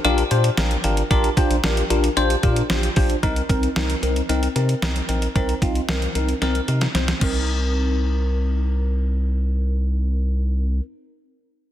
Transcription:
0.05 A#1 D4 F4 G4 A#4, closed hi-hat
0.18 closed hi-hat
0.31 A#2 D4 F4 G4 C5, closed hi-hat
0.44 closed hi-hat
0.57 A#1 D4 F4 G4 A#4, snare, closed hi-hat
0.71 closed hi-hat
0.84 G#1 D4 F4 G4 A#4, closed hi-hat
0.97 closed hi-hat
1.11 A#1 D4 F4 G4 A#4, kick, closed hi-hat
1.24 closed hi-hat
1.37 D4 F4 G4 C5, kick, closed hi-hat
1.50 A#1, closed hi-hat
1.64 A#1 D4 F4 G4 A#4, snare, closed hi-hat
1.77 closed hi-hat
1.90 A#1 D4 F4 G4 A#4, closed hi-hat
2.04 closed hi-hat
2.17 A#1 D4 F4 G4 C5, closed hi-hat
2.30 closed hi-hat
2.43 A#2 D4 F4 G4 A#4, kick, closed hi-hat
2.56 closed hi-hat
2.70 A#1 D4 F4 G4 C5, snare, closed hi-hat
2.83 closed hi-hat
2.96 A#1 D4 F4 G4 C5, kick, open hi-hat
3.10 closed hi-hat
3.23 C2 C4 D#4 A#4, kick, closed hi-hat
3.36 closed hi-hat
3.49 C2 C4 D#4 A#4, kick, closed hi-hat
3.63 closed hi-hat
3.76 C2 C4 D#4 A#4, snare, closed hi-hat
3.90 closed hi-hat
4.03 C2 C4 D#4 A#4, closed hi-hat
4.16 closed hi-hat
4.29 C2 C4 D#4 A#4, closed hi-hat
4.43 closed hi-hat
4.56 C3 C4 D#4 A#4, closed hi-hat
4.69 closed hi-hat
4.82 C2 C4 D#4 A#4, snare, closed hi-hat
4.96 closed hi-hat
5.09 A#1 C4 D#4 A#4, closed hi-hat
5.22 closed hi-hat
5.36 C2 C4 D#4 A#4, kick, closed hi-hat
5.49 closed hi-hat
5.62 C2 C4 D#4 F4, kick, closed hi-hat
5.75 closed hi-hat
5.89 C2 C4 D#4 A#4, snare, closed hi-hat
6.02 closed hi-hat
6.15 C2 C4 D#4 A#4, closed hi-hat
6.29 closed hi-hat
6.42 C2 C4 D#4 A#4, snare, closed hi-hat
6.55 closed hi-hat
6.68 C3 C4 D#4 A#4, closed hi-hat
6.81 snare, closed hi-hat
6.95 C2 C4 D#4 C5, snare, closed hi-hat
7.08 snare, closed hi-hat
7.19 C2 C4 D#4, kick, crash
7.23 A#4

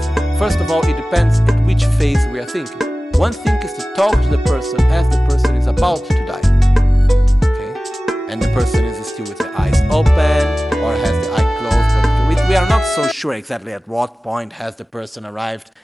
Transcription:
Already playing: D2 E4 F#4 A4 F#5
0.02 open hi-hat, cabasa
0.17 D4, cross-stick, open hi-hat, cabasa
0.50 E2 D5, open hi-hat, cabasa
0.68 open hi-hat, cabasa
0.83 A4, kick, open hi-hat, cabasa
1.16 A1 E4, open hi-hat, cabasa
1.34 open hi-hat, cabasa
1.49 D4, cross-stick, open hi-hat, cabasa
1.82 D5, cabasa
2.00 open hi-hat, cabasa
2.15 G#4, kick, open hi-hat, cabasa
2.47 E4, cabasa
2.66 open hi-hat, cabasa
2.81 D4, cross-stick, open hi-hat, cabasa
3.13 E2 B4, open hi-hat, cabasa
3.32 open hi-hat, cabasa
3.46 G#4, kick, open hi-hat, cabasa
3.79 E4, open hi-hat, cabasa
3.98 open hi-hat, cabasa
4.03 cabasa
4.09 B1 D4, cross-stick, open hi-hat, cabasa
4.13 cabasa
4.31 kick
4.45 B4, kick, cabasa
4.64 open hi-hat, cabasa
4.78 B1 A4, kick, open hi-hat, cabasa
5.11 F#4, cabasa
5.30 open hi-hat, cabasa
5.44 D4, cross-stick, open hi-hat, cabasa
5.77 D2 B4, open hi-hat, cabasa
5.96 open hi-hat, cabasa
6.10 A4, kick, open hi-hat, cabasa
6.43 F#1 E4, open hi-hat, cabasa
6.61 F#4, open hi-hat, cabasa
6.76 D4, cross-stick, open hi-hat, cabasa
7.09 B4, cabasa
7.28 open hi-hat, cabasa
7.42 A4, kick, open hi-hat, cabasa
7.75 G4
7.85 cabasa
7.94 open hi-hat, cabasa
8.08 E4, cross-stick, open hi-hat, cabasa
8.41 A1 C#5, open hi-hat, cabasa
8.60 kick, open hi-hat, cabasa
8.74 A4, kick, open hi-hat, cabasa
9.07 G4, open hi-hat, cabasa
9.26 open hi-hat, cabasa
9.40 E4, cross-stick, open hi-hat, cabasa
9.58 C#2, kick
9.73 E1 C#5, kick, cabasa
9.91 A1, open hi-hat, cabasa
10.06 D2 A4 D5, kick, open hi-hat, cabasa
10.39 E4, cabasa
10.57 open hi-hat, cabasa
10.72 D4 B4, cross-stick, open hi-hat, cabasa
11.05 E2 D5, open hi-hat, cabasa
11.23 open hi-hat, cabasa
11.32 B4
11.38 A4, kick, open hi-hat, cabasa
11.71 A1 E4, open hi-hat, cabasa
11.89 open hi-hat, cabasa
12.04 D4, cross-stick, open hi-hat, cabasa
12.37 D5 F#5, cabasa
12.55 open hi-hat, cabasa
12.70 G#4 E5, kick, open hi-hat, cabasa
13.03 E4, cabasa

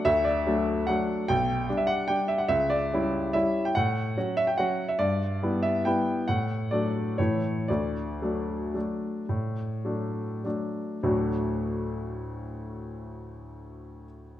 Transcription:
0.05 D2 E5
0.24 D5
0.46 F#3 A3 D4
0.87 F#3 A3 D4 F#5
1.28 B1 G5
1.69 G3 D4
1.77 E5
1.87 F#5
2.08 G3 D4 G5
2.28 E5
2.38 F#5
2.48 C#2 E5
2.70 D5
2.93 G3 C#4 E4
3.33 G3 C#4 E4 E5
3.65 G5
3.75 A2 F#5
4.17 F#3 C#4 F#4
4.37 E5
4.47 G5
4.58 F#3 C#4 F#4 F#5
4.88 E5
4.99 G2 D5
5.42 G3 B3 E4
5.63 E5
5.85 G3 B3 E4 G5
6.28 A2 F#5
6.71 F#3 A3 D4 D5
7.18 A2 E3 A3 E4 C#5
7.68 D2 D5
8.22 F#3 A3 D4
8.74 F#3 A3 D4
9.29 A2
9.85 F#3 A3 D4
10.44 F#3 A3 D4
11.03 D2 A2 F#3 A3 D4 F#4

